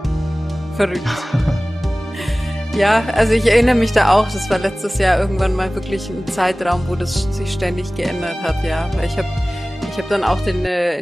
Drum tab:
RD |xxxxxxxx|xxxxxxxx|xxxxxxxx|
SD |--o---o-|--o---o-|--o---o-|
BD |o--ooo--|o---o---|o--ooo--|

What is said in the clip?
Verrückt. Ja, also ich erinnere mich da auch, das war letztes Jahr irgendwann mal wirklich ein Zeitraum, wo das sich ständig geändert hat, ja, weil ich habe ich habe dann auch den äh,